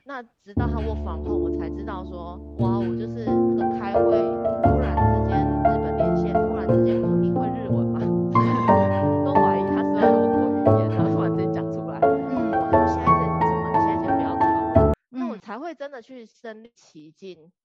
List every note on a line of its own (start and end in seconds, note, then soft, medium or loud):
0.57 2.55 D2 soft
1.25 2.55 A3 soft
1.25 2.55 D4 soft
1.25 2.56 F4 soft
2.59 4.59 A#2 soft
3.27 4.60 A#3 soft
3.27 4.60 C4 soft
3.27 3.94 F4 soft
3.61 3.92 G5 soft
3.94 4.60 F4 soft
3.94 4.60 A#4 soft
3.94 4.48 D5 medium
3.94 4.11 F5 soft
4.12 4.43 E5 medium
4.45 4.61 E5 medium
4.64 6.65 D2 soft
4.64 5.63 A4 soft
4.64 5.63 D5 soft
4.64 4.99 F5 medium
4.97 6.31 A2 soft
4.97 5.33 A5 medium
5.32 6.65 D3 soft
5.32 5.67 G5 medium
5.65 6.33 A3 soft
5.65 6.01 F5 medium
5.99 6.66 F3 soft
5.99 6.35 E5 medium
6.35 6.68 A3 soft
6.35 6.66 F5 medium
6.68 7.68 A#2 soft
6.68 8.33 F4 soft
6.68 8.42 C5 medium
7.03 8.00 F3 soft
7.36 8.65 C4 soft
7.69 8.33 A#2 soft
8.01 8.66 F3 soft
8.35 8.68 A#2 soft
8.35 8.70 C6 medium
8.68 10.62 G2 soft
8.68 9.35 D5 medium
8.68 9.63 G5 medium
8.68 9.36 A#5 medium
9.02 10.29 D3 soft
9.35 10.63 G3 soft
9.35 10.01 D5 soft
9.35 10.02 A5 medium
9.69 10.32 D4 soft
10.01 10.65 A#3 soft
10.01 10.64 A#4 soft
10.01 10.64 D5 medium
10.01 10.69 G5 medium
10.33 10.66 D4 soft
10.66 12.68 A2 soft
10.66 11.98 A4 soft
10.66 11.99 C#5 medium
10.66 12.06 E5 medium
10.99 12.33 E3 soft
11.34 12.69 A3 soft
12.02 13.37 C#4 soft
12.02 13.03 A4 soft
12.02 12.72 C#5 soft
12.02 12.57 F5 medium
12.37 13.70 E4 soft
12.53 12.72 G5 medium
12.72 14.71 E2 soft
12.72 13.71 C#5 soft
12.72 13.71 E5 medium
12.72 13.08 A5 medium
13.07 14.38 E3 soft
13.07 13.42 C#6 medium
13.40 14.71 A3 soft
13.40 13.76 A#5 medium
13.74 14.39 E4 soft
13.74 14.09 A5 medium
14.06 14.72 C#4 soft
14.06 14.43 G5 medium
14.40 14.74 E4 soft
14.40 14.76 A5 medium
14.75 14.94 D2 medium
14.75 14.94 A4 medium
14.75 14.94 E5 medium